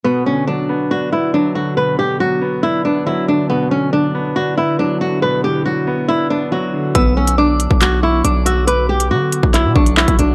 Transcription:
<<
  \new Staff \with { instrumentName = "Synth bell" } { \time 4/4 \key b \minor \tempo 4 = 139 r1 | r1 | r1 | r1 |
e'''4 d'''4. cis'''8 d'''8 e'''8 | d'''2~ d'''8 cis'''8 r4 | }
  \new Staff \with { instrumentName = "Nylon-string guitar" } { \time 4/4 \key b \minor b8 cis'8 d'4 fis'8 e'8 d'8 fis'8 | b'8 g'8 fis'4 e'8 d'8 e'8 d'8 | b8 cis'8 d'4 fis'8 e'8 d'8 fis'8 | b'8 g'8 fis'4 e'8 d'8 fis'4 |
b8 cis'8 d'4 fis'8 e'8 d'8 fis'8 | b'8 g'8 fis'4 e'8 d'8 e'8 d'8 | }
  \new Staff \with { instrumentName = "Analog synth pad" } { \time 4/4 \key b \minor << { fis'1~ | fis'1 | e'1~ | e'1 |
fis'1~ | fis'1 | } \\ { <d fis b>1~ | <d fis b>1~ | <d fis b>1~ | <d fis b>1 |
<d fis b>1~ | <d fis b>1 | } >> }
  \new Staff \with { instrumentName = "Grand piano" } { \clef bass \time 4/4 \key b \minor b,8 d8 fis8 b8 d'8 b8 fis8 d8 | b,8 d8 fis8 b8 d'8 b8 fis8 d8 | b,8 d8 fis8 b8 d'8 b8 fis8 d8 | b,8 d8 fis8 b8 d'8 b8 fis8 d8 |
r1 | r1 | }
  \new Staff \with { instrumentName = "808-style bass" } { \clef bass \time 4/4 \key b \minor r1 | r1 | r1 | r1 |
b,,4.~ b,,16 b,,4~ b,,16 b,,4~ | b,,4 d8. b,,8 b,16 b,,8. b,,16 b,,8 | }
  \new DrumStaff \with { instrumentName = "Drums" } \drummode { \time 4/4 r4 r4 r4 r4 | r4 r4 r4 r4 | r4 r4 r4 r4 | r4 r4 r4 r4 |
<hh bd>8. hh16 r8 hh16 bd16 <hc hh>4 hh8 hh8 | hh8. hh16 r8 hh16 bd16 <hc hh>8 bd16 hh16 hc16 <hh bd>16 hh8 | }
>>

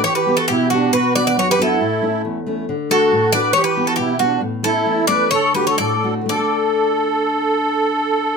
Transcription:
<<
  \new Staff \with { instrumentName = "Bouzouki" } { \time 2/4 \key d \major \tempo 4 = 136 cis''16 b'8 a'16 g'8 fis'8 | b'8 d''16 d''16 cis''16 b'16 a'8~ | a'4 r4 | r8 a'4 d''8 |
cis''16 b'8 a'16 g'8 fis'8 | r8 a'4 d''8 | cis''8 b'16 cis''16 d''8. r16 | d''2~ |
d''2 | }
  \new Staff \with { instrumentName = "Accordion" } { \time 2/4 \key d \major g'16 g'8 fis'16 e'8 d'8 | fis'8 b'16 b'16 fis'16 g'16 e'8~ | e'4 r4 | r8 fis'4 b'8 |
g'16 g'8 fis'16 e'8 d'8 | r8 e'4 b'8 | a'8 g'16 a'16 a'8. r16 | a'2~ |
a'2 | }
  \new Staff \with { instrumentName = "Steel-string acoustic guitar" } { \time 2/4 \key d \major e8 <b e' g'>8 b,8 <b e' g'>8 | b,8 <b d' fis'>8 fis,8 <b d' fis'>8 | a,8 <a cis' e'>8 e,8 <a cis' e'>8 | d8 <a d' fis'>8 a,8 <a d' fis'>8 |
e8 <b e' g'>8 b,8 <b e' g'>8 | a,8 <a cis' e'>8 e,8 <a cis' e'>8 | d8 <a d' fis'>8 a,8 <a d' fis'>8 | <d a d' fis' a'>2~ |
<d a d' fis' a'>2 | }
>>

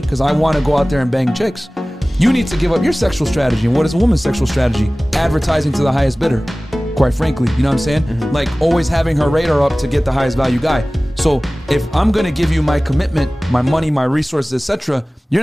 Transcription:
<<
  \new Staff \with { instrumentName = "Synth pluck" } { \time 4/4 \key ges \major \tempo 4 = 121 r8 <ges bes des' ges'>8 r8 <ges bes des' ges'>8 r8 <ges bes des' ges'>8 r8 <ges bes des' ges'>8 | r8 <ges bes des' ges'>8 r8 <ges bes des' ges'>8 r8 <ges bes des' f'>8 r8 <ges bes des' ges'>8 | r8 <aes des' f' aes'>8 r8 <aes des' f' aes'>8 r8 <aes des' f' aes'>8 r8 <aes des' f' aes'>8 | r8 <a b e' a'>8 r8 <a b e' a'>8 r8 <a b e' a'>8 r8 <a b e' a'>8 |
r8 <ces' ees' ges' ces''>8 r8 <ces' ees' ges' ces''>8 r8 <ces' ees' ges' ces''>8 r8 <ces' ees' ges' ces''>8 | r8 <des' ges' bes' des''>8 r8 <des' ges' bes' des''>8 r8 <des' ges' bes' des''>8 r8 <des' ges' bes' des''>8 | r8 <des' f' aes' des''>8 r8 <des' f' aes' des''>8 r8 <des' f' aes' des''>8 r8 <des' f' aes' des''>8 | }
  \new Staff \with { instrumentName = "Analog synth bass" } { \clef bass \time 4/4 \key ges \major ges,,8 r16 ges,,16 ges,,8 ges,,8 r2 | ges,,8 r16 ges,,16 ges,,8 ges,,8 ges,,8 ges,,8 bes,,8 ces,8 | des,8 r16 des,16 des,8 des,8 des,8 des,8 f,8 ges,,8 | a,,8 r16 a,,16 a,,8 a,,8 a,,8 a,,8 des,8 a,,8 |
ces,8 r16 ces,16 ces,8 ces,8 ces,8 ces,8 ees,8 f,,8 | ges,,8 r16 ges,,16 ges,,8 ges,,8 ges,,8 ges,,8 bes,,8 ces,8 | des,8 r16 des,16 des,8 des,8 des,8 des,8 f,8 ges,,8 | }
  \new DrumStaff \with { instrumentName = "Drums" } \drummode { \time 4/4 <hh bd>8 hh8 <hh sn>8 hh8 r4 r4 | <cymc hh bd>8 hh8 <hh sn>8 hh8 <hh bd>8 <hh bd>8 <hh sn>8 hh8 | <hh bd>8 hh8 <hh sn>8 hh8 <hh bd>8 <hh bd>8 <hh sn>8 hh8 | <hh bd>8 hh8 <hh sn>8 hh8 <hh bd>8 <hh bd>8 <hh sn>8 hh8 |
<hh bd>8 hh8 <hh sn>8 hh8 <hh bd>8 <hh bd>8 <hh sn>8 <hho bd>8 | <hh bd>8 hh8 <hh sn>8 hh8 <hh bd>8 <hh bd>8 <hh sn>8 hh8 | <hh bd>8 hh8 <hh sn>8 hh8 <hh bd>8 <hh bd>8 <hh sn>8 hh8 | }
>>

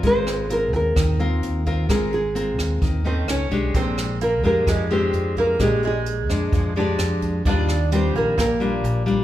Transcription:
<<
  \new Staff \with { instrumentName = "Nylon-string guitar" } { \time 4/4 \key bes \major \tempo 4 = 130 c''4 bes'8 bes'2~ bes'8 | aes'8 aes'2 c''8 cis''4 | c''4 bes'8 bes'8 aes'8 c''4 bes'8 | aes'8 aes'2 d''4 r8 |
d''4 c''8 bes'8 bes'2 | }
  \new Staff \with { instrumentName = "Nylon-string guitar" } { \time 4/4 \key bes \major << { <c' f' bes'>4 <c' f' bes'>4. <c' f' bes'>4 <c' f' bes'>8 | <c' f' bes'>8 r8 <c' f' bes'>4. <a des' ees'>4 <aes d' g'>8~ | <aes d' g'>4 r8 <aes d' g'>4 <aes d' g'>4. | <aes d' g'>4 r8 <aes d'>4 <aes d' g'>4. |
<g d' f'>8 r8 <g d' f'>4 r8 <g d' f'>4 <g d' f'>8 | } \\ { aes2 ees2 | aes2 ees4 r4 | bes,2 f2 | bes,2 f2 |
ees2 bes,2 | } >> }
  \new Staff \with { instrumentName = "Resonator guitar played with a steel bar" } { \time 4/4 \key bes \major r1 | r2 r8 c'8 cis'4 | c'4 bes8 bes8 aes8 c'4 bes8 | aes8 aes2 d'4 r8 |
d'4 c'8 bes8 bes2 | }
  \new Staff \with { instrumentName = "Fingered electric bass" } { \clef bass \time 4/4 \key bes \major aes,,4. ees,8 ees,4 ees,4 | aes,,4. ees,8 ees,4 cis,8 b,,8 | bes,,4. f,8 f,4 f,4 | bes,,4. f,8 f,4 f,4 |
ees,4. bes,,8 bes,,4 bes,,4 | }
  \new DrumStaff \with { instrumentName = "Drums" } \drummode { \time 4/4 <hh bd>8 <hh ss>8 hh8 <hh bd>8 <hh bd ss>8 hh8 hh8 <hh bd>8 | <hh bd ss>8 hh8 hh8 <hh bd ss>8 <hh bd>8 hh8 <hh ss>8 <hh bd>8 | <hh bd>8 <hh ss>8 hh8 <hh bd>8 <hh bd ss>8 hh8 hh8 <hh bd>8 | <hh bd ss>8 hh8 hh8 <hh bd ss>8 <hh bd>8 hh8 <hh ss>8 <hh bd>8 |
<hh bd>8 <hh ss>8 hh8 <hh bd>8 <hh bd ss>8 hh8 hh8 <hh bd>8 | }
>>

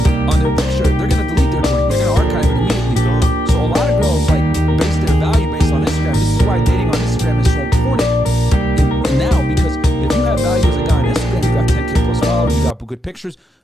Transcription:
<<
  \new Staff \with { instrumentName = "Clean electric guitar" } { \time 4/4 \key bes \mixolydian \tempo 4 = 113 g'8. bes'16 c''8 g'8 g'8 bes'8 d''8 c''8 | bes'8. aes'8. g'8 g'8 bes'8 d''8 bes'8 | g'8. bes'16 g'8 aes'8 bes'8 aes'8 g'8 bes'8 | bes'8. aes'8. g'8 g'8 bes'8 d''8 bes'8 |
g'8. bes'16 c''8 g'8 g'8 bes'8 d''8 c''8 | bes'8. aes'8. g'8 g'8 bes'8 d''8 bes'8 | }
  \new Staff \with { instrumentName = "Steel-string acoustic guitar" } { \time 4/4 \key bes \mixolydian <c g bes ees' g'>8 <bes ees' g'>8 <g bes ees' g'>8 <bes ees' g'>4 <bes ees' g'>8 <g bes ees' g'>4 | <bes, d f bes d' g'>8 <f bes d' g'>8 <f bes d' g'>8 <f bes d' g'>4 <f bes d' g'>8 <f bes d' g'>4 | <ees g bes ees' g'>8 <bes ees' g'>8 <g bes ees' g'>8 <bes ees' g'>4 <bes ees' g'>8 <g bes ees' g'>4 | <bes, d f bes d' g'>8 <f bes d' g'>8 <f bes d' g'>8 <f bes d' g'>4 <f bes d' g'>8 <f bes d' g'>4 |
<c g bes ees' g'>8 <bes ees' g'>8 <g bes ees' g'>8 <bes ees' g'>4 <bes ees' g'>8 <g bes ees' g'>4 | <bes, d f bes d' g'>8 <f bes d' g'>8 <f bes d' g'>8 <f bes d' g'>4 <f bes d' g'>8 <f bes d' g'>4 | }
  \new Staff \with { instrumentName = "Fingered electric bass" } { \clef bass \time 4/4 \key bes \mixolydian c,8 c,8 c,8 c,8. r16 c,8 c,8 aes,,8 | bes,,8 bes,,8 bes,,8 bes,,8. r16 bes,,8 bes,,8 d,8 | ees,8 ees,8 ees,8 ees,8. r16 ees,8 ees,8 aes,,8 | bes,,8 bes,,8 bes,,8 bes,,8. r16 bes,,8 bes,,8 bes,,8 |
c,8 c,8 c,8 c,8. r16 c,8 c,8 aes,,8 | bes,,8 bes,,8 bes,,8 bes,,8. r16 bes,,8 bes,,8 d,8 | }
  \new DrumStaff \with { instrumentName = "Drums" } \drummode { \time 4/4 <hh bd>8 <hh bd>8 <hh sn>8 <hh bd>8 <hh bd>8 <hh bd>8 <hh sn>8 hho8 | <hh bd>8 <hh bd>8 <hh sn>8 hh8 <hh bd>8 <hh bd>8 <hh sn>8 hho8 | <hh bd>8 hh8 <hh sn>8 <hh bd>8 <hh bd>8 <hh bd>8 <hh sn>8 hho8 | <hh bd>8 <hh bd>8 <hh sn>8 hh8 <hh bd>8 <hh bd>8 <hh sn>8 hho8 |
<hh bd>8 <hh bd>8 <hh sn>8 <hh bd>8 <hh bd>8 <hh bd>8 <hh sn>8 hho8 | <hh bd>8 <hh bd>8 <hh sn>8 hh8 <hh bd>8 <hh bd>8 <hh sn>8 hho8 | }
>>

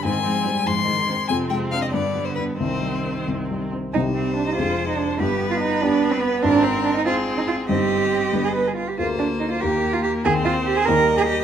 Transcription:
<<
  \new Staff \with { instrumentName = "Violin" } { \time 6/8 \key c \minor \tempo 4. = 95 aes''4. c'''4. | aes''8 g''8 f''16 ees''16 d''8. c''16 b'8 | c''4. r4. | c''2. |
b'2. | bes'4. aes'4. | ees''2~ ees''16 r8. | \key ees \major c''4. bes'4. |
c''4. ees''4. | }
  \new Staff \with { instrumentName = "Cello" } { \time 6/8 \key c \minor ees8 f8 g8 f8 ees8 ees8 | c4. d4. | ees2~ ees8 r8 | ees'8 c'8 d'16 ees'16 f'8. ees'16 d'8 |
g'8. f'16 ees'8 d'8. c'16 b8 | d'8 c'8 d'16 ees'16 f'8. ees'16 f'8 | g'4.~ g'16 aes'16 b'16 aes'16 f'16 g'16 | \key ees \major f'8 d'8 ees'16 f'16 g'8. f'16 g'8 |
aes'8 f'8 g'16 aes'16 bes'8. aes'16 g'8 | }
  \new Staff \with { instrumentName = "Viola" } { \time 6/8 \key c \minor c'4. aes4. | c'4. b4. | c'2~ c'8 r8 | g4. aes4. |
b2. | c'4. c'4. | c'4. b4 r8 | \key ees \major bes4. bes4. |
c'4. g4. | }
  \new Staff \with { instrumentName = "Grand piano" } { \time 6/8 \key c \minor aes,8 aes8 c'8 aes,8 aes8 c'8 | f,8 aes8 <c' d'>8 g,8 g8 <b d'>8 | c,8 g8 c'8 c,8 g8 c'8 | <c, c g c' ees'>4. <f,, f, aes d' aes'>4. |
<g,, g,>4. <b d' g'>4. | <aes,, aes,>4. <c' f' c''>4. | <g,, g, c' ees' c''>4. <g,, g, d' g' b'>4. | \key ees \major <d, d bes aes' bes'>4. <ees, ees bes g' bes'>4. |
<ees, ees c' ees' aes'>4. <ees, ees bes ees' g'>4. | }
>>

